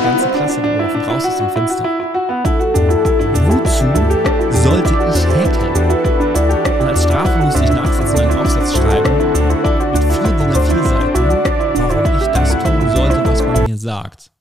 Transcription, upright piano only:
0.05 0.16 B3 loud
0.19 0.31 C4 medium
0.34 0.46 D4 medium
0.49 0.61 D4 medium
0.64 0.76 D4 medium
0.79 0.91 E4 medium
0.95 1.06 D4 medium
1.10 1.22 E4 medium
1.24 1.36 F#4 medium
1.40 1.52 F#4 medium
1.56 1.67 E4 medium
1.70 1.82 F#4 medium
1.84 1.96 E4 medium
2.00 2.11 E4 medium
2.14 2.26 F#4 medium
2.29 2.41 B3 medium
2.45 2.56 E4 medium
2.59 2.71 F#4 medium
2.74 2.86 D4 medium
2.89 3.01 E4 medium
3.05 3.17 E4 medium
3.19 3.31 E4 medium
3.34 3.46 D4 medium
3.49 3.61 E4 medium
3.65 3.77 E4 medium
3.80 3.92 D4 medium
3.95 4.07 E4 medium
4.10 4.22 G4 medium
4.24 4.36 D4 medium
4.39 4.51 E4 medium
4.54 4.66 D4 medium
4.69 4.81 E4 medium
4.85 4.97 E4 medium
4.99 5.11 F#4 medium
5.15 5.27 D4 medium
5.30 5.42 E4 medium
5.45 5.57 E4 medium
5.59 5.71 E4 medium
5.75 5.87 D4 medium
5.90 6.02 E4 medium
6.04 6.16 E4 medium
6.20 6.32 D4 medium
6.34 6.46 E4 medium
6.50 6.61 G4 medium
6.65 6.77 D4 medium
6.80 6.92 E4 medium
6.94 7.06 D4 medium
7.10 7.22 E4 medium
7.25 7.37 E4 loud
7.40 7.52 F#4 medium
7.55 7.67 D4 medium
7.70 7.82 E4 medium
7.85 7.97 E4 medium
8.00 8.12 E4 medium
8.15 8.27 D4 medium
8.30 8.41 E4 medium
8.45 8.57 E4 medium
8.60 8.72 D4 medium
8.76 8.87 E4 medium
8.91 9.02 F#4 medium
9.05 9.17 D4 medium
9.20 9.32 E4 medium
9.35 9.47 D4 medium
9.49 9.61 E4 medium
9.64 9.76 E4 loud
9.80 9.92 F#4 medium
9.94 10.06 D4 medium
10.10 10.22 E4 medium
10.25 10.36 E4 medium
10.40 10.52 E4 medium
10.55 10.67 D4 medium
10.71 10.82 E4 medium
10.85 10.97 E4 medium
11.00 11.12 D4 medium
11.15 11.27 E4 medium
11.30 11.42 F#4 medium
11.45 11.57 D4 medium
11.59 11.71 E4 medium
11.75 11.87 D4 medium
11.90 12.02 E4 medium
12.05 12.17 E4 medium
12.21 12.32 G4 medium
12.36 12.47 D4 medium
12.51 12.62 E4 medium
12.65 12.77 E4 medium
12.80 12.91 E4 medium
12.96 13.07 D4 medium
13.10 13.22 E4 medium
13.25 13.37 E4 medium
13.40 13.52 D4 medium
13.54 13.66 E4 medium

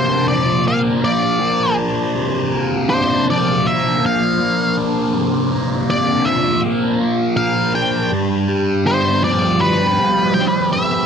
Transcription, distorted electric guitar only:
0.00 1.03 C3 medium
0.00 0.66 A#3 medium
0.00 1.78 D4 medium
0.30 1.03 F3 medium
0.66 1.40 A#3 medium
1.03 3.27 F3 medium
1.40 2.52 A#3 medium
1.78 2.89 D4 medium
2.15 4.02 C3 medium
2.52 3.63 A#3 medium
2.90 4.77 D4 medium
3.28 4.01 F3 medium
3.64 4.38 A#3 medium
4.02 6.26 F3 medium
4.39 5.50 A#3 medium
4.77 5.89 D4 medium
5.14 7.00 C3 medium
5.51 6.61 A#3 medium
5.89 7.74 D4 medium
6.26 6.99 F3 medium
6.63 7.36 A#3 medium
7.00 8.12 F3 medium
7.37 8.12 A#3 medium
7.74 8.85 D4 medium
8.11 9.98 G2 medium
8.48 9.59 G3 medium
8.85 10.72 B3 medium
9.22 9.96 F3 medium
9.60 10.34 G3 medium
9.98 11.05 F3 medium
10.35 11.05 G3 medium
10.74 11.05 B3 medium

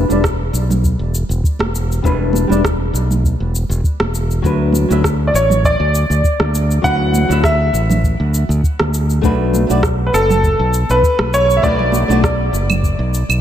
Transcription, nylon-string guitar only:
0.08 0.20 G3 medium
0.08 0.21 D4 medium
0.08 0.22 E4 medium
0.08 0.22 D5 medium
2.02 2.45 G3 medium
2.02 2.46 D4 medium
2.02 2.47 E4 medium
2.02 2.47 B4 medium
2.47 2.60 G3 medium
2.47 2.61 D4 medium
2.47 2.61 E4 medium
2.51 2.62 D5 medium
4.42 4.85 F#3 medium
4.42 4.86 D4 medium
4.42 4.87 E4 medium
4.42 4.87 B4 medium
4.88 5.00 F#3 medium
4.88 5.01 D4 medium
4.88 5.02 E4 medium
4.88 5.02 E5 medium
6.82 7.25 F#3 medium
6.82 7.26 D4 medium
6.82 7.26 E4 medium
6.82 7.27 B4 medium
7.28 7.40 F#3 medium
7.28 7.41 D4 medium
7.28 7.42 E4 medium
7.28 7.42 E5 medium
9.21 9.65 A3 medium
9.21 9.66 D4 medium
9.21 9.66 F#4 medium
9.21 9.67 B4 medium
9.67 9.80 A3 medium
9.67 9.80 D4 medium
9.67 9.81 F#4 medium
9.67 9.82 D5 medium
11.62 12.05 A3 medium
11.62 12.06 D4 medium
11.62 12.06 F#4 medium
11.62 12.07 B4 medium
12.08 12.20 A3 medium
12.08 12.21 D4 medium
12.08 12.21 F#4 medium
12.12 12.22 D5 medium

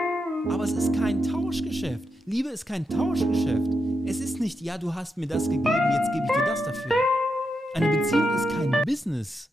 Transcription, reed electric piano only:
0.44 0.73 F2 medium
0.44 0.73 A3 medium
0.44 0.74 C4 medium
0.44 0.74 D#4 medium
0.44 0.74 G#4 medium
0.75 1.90 F2 medium
0.75 1.90 A3 medium
0.75 1.90 C4 medium
0.75 1.91 D#4 medium
0.75 1.91 F4 loud
2.90 3.18 F2 medium
2.90 3.18 A3 medium
2.90 3.19 C4 medium
2.90 3.19 D#4 medium
2.90 3.19 F4 loud
3.20 4.34 F2 medium
3.20 4.35 A3 medium
3.20 4.35 C4 medium
3.20 4.35 D#4 medium
3.20 4.35 G#4 loud
5.33 5.62 F2 medium
5.33 5.63 A3 medium
5.33 5.63 C4 medium
5.33 5.63 D#4 medium
5.33 5.63 G#4 loud
5.63 6.79 A#2 medium
5.63 6.79 G#3 medium
5.63 6.79 A#3 medium
5.63 6.79 D4 medium
5.63 6.79 F4 medium
7.77 8.07 A#2 medium
7.77 8.08 G#3 medium
7.77 8.08 C#4 medium
7.77 8.08 D4 medium
7.77 8.08 F4 medium
8.10 8.84 A#2 medium
8.10 8.84 G#3 medium
8.10 8.84 A#3 medium
8.10 8.84 D4 medium
8.10 8.84 F4 medium

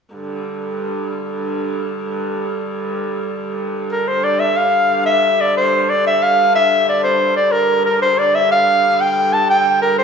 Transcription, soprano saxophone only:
3.92 4.09 A#4 medium
4.08 4.25 C5 medium
4.24 4.41 D5 medium
4.40 4.58 E5 medium
4.57 5.05 F5 medium
5.06 5.42 E5 medium
5.41 5.56 D5 medium
5.57 5.91 C5 medium
5.90 6.06 D5 medium
6.07 6.24 E5 medium
6.23 6.55 F5 medium
6.55 6.85 E5 medium
6.89 7.03 D5 medium
7.04 7.34 C5 medium
7.37 7.53 D5 medium
7.52 7.85 A#4 medium
7.86 8.01 A#4 medium
8.02 8.20 C5 medium
8.19 8.36 D5 medium
8.35 8.51 E5 medium
8.52 9.02 F5 medium
9.01 9.35 G5 medium
9.33 9.49 A5 medium
9.50 9.80 G5 medium
9.82 9.97 A#4 medium
9.99 10.03 C5 medium

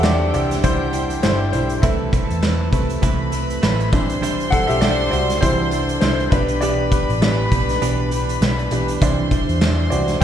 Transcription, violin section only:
0.00 1.79 G4 medium
0.00 1.79 G5 medium
1.82 3.00 A4 medium
1.82 3.00 A5 medium
3.01 3.90 B4 medium
3.01 3.90 B5 medium
3.92 6.27 C5 medium
3.92 6.28 C6 loud
6.31 8.97 B4 medium
6.31 8.97 B5 medium
9.01 10.23 C5 medium
9.01 10.23 C6 medium

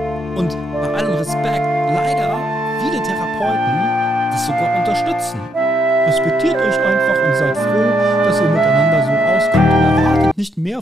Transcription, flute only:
0.00 0.16 F5 medium
0.73 1.22 D5 medium
1.27 2.35 F5 medium
2.33 3.44 A5 medium
3.43 4.51 G5 loud
4.49 5.27 F5 medium
5.54 6.56 E5 medium
6.54 7.54 C5 medium
7.55 8.57 D5 loud
8.56 9.05 E5 loud
9.06 9.59 E5 loud
9.58 9.99 G5 loud
9.98 10.08 A5 medium
10.06 10.16 G5 medium
10.14 10.25 F5 medium
10.23 10.31 G5 medium

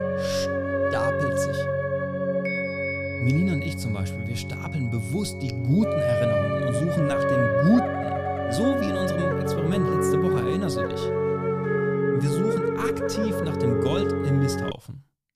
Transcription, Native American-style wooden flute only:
0.00 3.05 C#5 medium
5.81 6.83 D5 medium
6.87 6.98 D5 medium
6.97 7.71 C#5 medium
7.69 7.78 D5 medium
7.77 7.87 F#5 medium
7.85 7.95 D5 medium
7.94 8.04 F#5 medium
8.03 8.09 D5 medium
8.08 8.17 F#5 medium
8.15 8.27 D5 medium
8.25 8.38 F#5 medium
8.36 8.64 D5 medium
8.63 8.81 C#5 medium
8.79 8.96 D5 medium
8.95 9.09 C#5 medium
9.07 9.21 D5 medium
9.20 9.32 C#5 medium
9.31 9.39 A4 medium
9.43 9.57 A4 medium
9.55 9.71 G#4 medium
9.69 10.54 F#4 medium
10.74 10.86 C#5 medium
10.84 11.65 A4 medium
11.63 12.27 G#4 medium
12.25 12.92 A4 medium
12.93 13.01 A4 medium
13.00 13.08 C#5 medium
13.06 13.16 A4 medium
13.15 13.25 C#5 medium
13.23 13.34 A4 medium
13.33 13.45 C#5 medium
13.43 13.70 A4 medium
13.69 14.71 G#4 medium

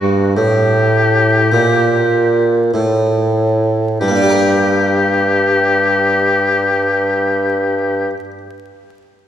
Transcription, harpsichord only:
0.00 0.33 G2 soft
0.00 0.31 A#3 soft
0.00 0.32 D4 soft
0.37 1.48 A2 soft
1.52 2.70 A#2 soft
2.74 3.97 A2 medium
4.01 8.10 G3 soft
4.08 8.17 A#3 medium
4.15 8.24 D4 soft
4.22 8.31 G4 soft
4.29 8.38 A#4 soft

